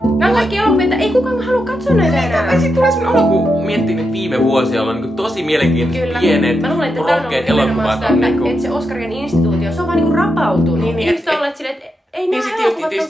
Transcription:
\new Staff \with { instrumentName = "Felt piano" } { \time 3/4 \key e \phrygian \tempo 4 = 97 << { r2. | r4. gis''8 e''8 d''8 | r2. | r2. |
r2. | r2. | } \\ { d,4 <c' d' fis'>2 | e,4 e,4 <gis d' e'>4 | a,4 <a c' g'>2 | e,4 <gis d' e'>2 |
d,4 <c' d' f'>2 | e,4 <a d' e'>4 e,4 | } >> }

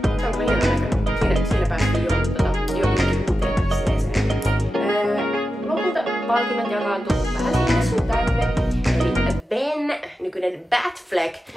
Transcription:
<<
  \new Staff \with { instrumentName = "Clean electric guitar" } { \time 4/4 \key ces \lydian \tempo 4 = 102 <ees' aes' ces'' ees''>16 r8 <ees' aes' ces'' ees''>16 <ees' aes' ces'' ees''>16 r8 <ees' aes' ces'' ees''>16 r16 <ees' aes' ces'' ees''>16 <ees' aes' ces'' ees''>16 r8 <ees' aes' ces'' ees''>16 <ees' aes' ces'' ees''>16 r16 | <des' ges' bes' ees''>16 r8 <des' ges' bes' ees''>16 <des' ges' bes' ees''>16 r8 <des' ges' bes' ees''>16 r16 <des' ges' bes' ees''>16 <des' ges' bes' ees''>16 r8 <des' ges' bes' ees''>16 <des' ges' bes' ees''>16 r16 | <bes f' aes' des''>16 r8 <bes f' aes' des''>16 <bes f' aes' des''>16 r8 <bes f' aes' des''>16 r16 <bes f' aes' des''>16 <bes f' aes' des''>16 r8 <bes f' aes' des''>16 <bes f' aes' des''>16 r16 | <dis' fis' ais' dis''>16 r8 <dis' fis' ais' dis''>16 <dis' fis' ais' dis''>16 r8 <dis' fis' ais' dis''>16 r16 <dis' fis' ais' dis''>16 <dis' fis' ais' dis''>16 r8 <dis' fis' ais' dis''>16 <dis' fis' ais' dis''>16 r16 | }
  \new Staff \with { instrumentName = "Horn section" } { \time 4/4 \key ces \lydian r16 aes'16 r16 bes'16 ces''16 r8 bes'8 r16 aes'16 r16 aes'16 r16 bes'16 r16 | r16 aes'16 r16 ges'16 bes'16 r8 des''8. r4 bes'16 r16 | r16 aes'16 r16 bes'16 aes'16 r8 aes'16 r16 aes'16 r16 aes'8 r8. | r16 aes'16 r16 fis'16 b'16 r8 ais'8. r4 ais'16 r16 | }
  \new Staff \with { instrumentName = "Synth keys" } { \time 4/4 \key ces \lydian <aes ces' ees' ces''>16 r16 <aes ces' ees' ces''>4 r2 r8 | <ges des' ees' bes'>16 r16 <ges des' ees' bes'>4 r2 r8 | <aes des' f' bes'>16 r16 <aes des' f' aes'>4 r2 r8 | <fis b dis' ais'>16 r16 <fis b dis' b'>4 r2 r8 | }
  \new Staff \with { instrumentName = "String machine" } { \time 4/4 \key ces \lydian << { <aes b dis'>1 | <ges aes' bes'>1 | <aes bes>1 | <fis b dis'>1 | } \\ { r1 | des'1~ | des'1 | r1 | } >> }
  \new Staff \with { instrumentName = "Analog synth bass" } { \clef bass \time 4/4 \key ces \lydian aes,,16 r8 aes,,16 ges,,8 aes,,8 ges,,8 aes,,8 aes,,8 f,,8 | ges,,16 r8 aes,,16 ges,,8 aes,,8 ges,,8 aes,,8 aes,,8 aes,,8 | r1 | b,,16 r8 b,,16 ais,,8 b,,8 ais,,8 b,,8 b,,8 fis,,8 | }
  \new DrumStaff \with { instrumentName = "Drums" } \drummode { \time 4/4 <hh bd>16 hh16 hh16 hh16 <hc hh sn>16 hh16 <hh bd>16 hh16 <hh bd>16 hh16 <hh bd>16 hh16 <hc hh sn>16 hh16 hh16 hh16 | <hh bd>16 hh16 hh16 hh16 <hc hh sn>16 hh16 <hh bd>16 hh16 <hh bd>16 hh16 <hh bd>16 hh16 <hc hh sn>16 hh16 hh16 hh16 | r4 r4 r4 r4 | <cymc hh bd>16 hh16 hh16 hh16 <hc hh sn>16 hh16 <hh bd>16 hh16 <hh bd>16 hh16 <hh bd>16 hh16 <hc hh sn>16 hh16 hh16 hh16 | }
>>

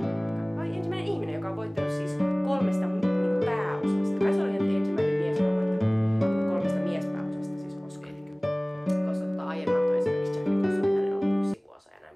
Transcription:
\new Staff \with { instrumentName = "Nylon-string guitar" } { \time 2/4 \key d \major \tempo 4 = 72 << { e'4 r4 | d''4. b'8 | a'4 g'4 | a'4. cis''8 |
d''4 r4 | d''4. b'8 | a'8. fis'16 g'4 | } \\ { <a, e cis'>2 | d8 <fis d'>8 <fis d'>8 <fis d'>8 | d8 <g d'>8 <g d'>8 <g d'>8 | d8 <fis d'>8 a,8 <g cis'>8 |
<d fis d'>2 | d8 <fis d'>4 <fis d'>8 | d8 <g d'>4 <g d'>8 | } >> }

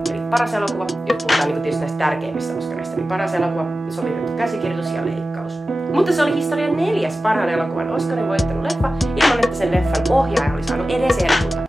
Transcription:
<<
  \new Staff \with { instrumentName = "Grand piano" } { \time 4/4 \key c \lydian \tempo 4 = 144 <e e' e''>4. b8 e8 e'8 e8 e''8 | e4. b8 e8 e'8 e8 e''8 | e4. b8 e8 e'8 e8 e''8 | e4. b8 e8 e'8 e8 e''8 |
e4. b8 e8 e'8 e8 e''8 | e4. b8 e8 e'8 e8 e''8 | e4. b8 e8 e'8 e8 e''8 | }
  \new Staff \with { instrumentName = "808-style bass" } { \clef bass \time 4/4 \key c \lydian r1 | r1 | r1 | r1 |
r1 | e,,8 r8 e,,8 e,,4.~ e,,16 b,,8.~ | b,,4 e,,4 dis,,16 e,,16 e,,16 e,,8 e,,8 dis,,16 | }
  \new DrumStaff \with { instrumentName = "Drums" } \drummode { \time 4/4 hh8. hh16 r8 hh8 hh8 ss16 hh16 hc16 hh8. | r4 r4 r4 r4 | r4 r4 r4 r4 | r4 r4 r4 r4 |
r4 r4 r4 r4 | hh8. hh16 r8 hh8 <hc hh>8 <hh ss>8 r8. hh16 | hh8. <hh ss>16 r8 hh8 r8 ss16 hh16 hc16 hh16 hh8 | }
>>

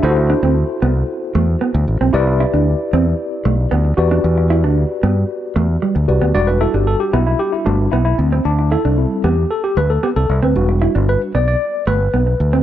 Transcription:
<<
  \new Staff \with { instrumentName = "Tine electric piano" } { \time 4/4 \key e \minor \tempo 4 = 114 << { <g' e''>16 r2. r8. | r1 | r1 | d''16 b'16 a'16 g'16 a'16 g'16 e'16 e'16 g'16 e'16 d'8 e'16 e'16 c'8 |
d'8 a'4 g'8 a'16 g'16 b'16 a'16 g'16 a'8 b'16~ | b'16 r8. b'8 d''16 d''8. b'4. | } \\ { <e' f' fis' a' c''>1 | <e' g' b' d''>2.~ <e' g' b' d''>8 <fis' g' b' d''>8~ | <fis' g' b' d''>2.~ <fis' g' b' d''>8 <fis' g' b' d''>8 | <g d' fis'>2~ <g d' fis'>8 <g fis'>8 r4 |
r4 <g c' e'>8 r2 r8 | <g d' fis'>4. r2 r8 | } >> }
  \new Staff \with { instrumentName = "Clean electric guitar" } { \time 4/4 \key e \minor r8 d'16 c'16 r8 b16 r8. a16 r16 b16 r8 c'16 | r8 e'16 d'16 r8 c'16 r8. a16 r16 b16 r8 d'16 | r8 e'16 d'16 r8 b16 r8. a16 r16 g16 r8 b16 | r8 e'16 d'16 r8 b16 r8. a16 r16 b16 r8 c'16 |
r8 e'16 d'16 r8 b16 r8. a16 r16 b16 r8 c'16 | r8 e'16 d'16 r8 b16 r8. a16 r16 b16 r8 c'16 | }
  \new Staff \with { instrumentName = "Fingered electric bass" } { \clef bass \time 4/4 \key e \minor d,8. d,8 r16 c,8 r8 e,8 r16 d,16 a,,16 b,,16 | c,8. d,8 r16 e,8 r8 b,,8 d,8 e,8 | e,8. d,8 r16 g,8 r8 e,8 r16 d,16 c,16 d,16 | e,,8. g,,8 r16 b,,8 r8 g,,8 b,,8 d,8 |
d,8. c,8 r16 e,8 r8 d,8 r16 c,16 c,16 d,16 | e,,8. g,,8 r16 b,,8 r8 g,,8 b,,8 d,8 | }
>>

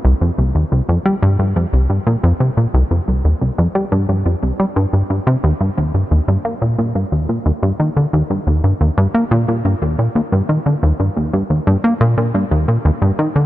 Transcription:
\new Staff \with { instrumentName = "Analog synth bass" } { \clef bass \time 4/4 \key ees \major \tempo 4 = 89 c,16 f,16 c,16 ees,16 c,16 f,16 g16 g,16 g,16 f,16 c,16 g,16 bes,16 f,16 c16 bes,16 | c,16 f,16 c,16 ees,16 c,16 f,16 g16 g,16 g,16 f,16 c,16 g16 g,16 g,16 g,16 c16 | ees,16 g,16 ees,16 g,16 ees,16 g,16 bes16 bes,16 bes,16 g,16 ees,16 bes,16 ees,16 g,16 ees16 d16 | ees,16 g,16 ees,16 g,16 ees,16 g,16 bes16 bes,16 bes,16 g,16 ees,16 bes,16 ees,16 g,16 ees16 d16 |
ees,16 g,16 ees,16 g,16 ees,16 g,16 bes16 bes,16 bes,16 g,16 ees,16 bes,16 ees,16 g,16 ees16 d16 | }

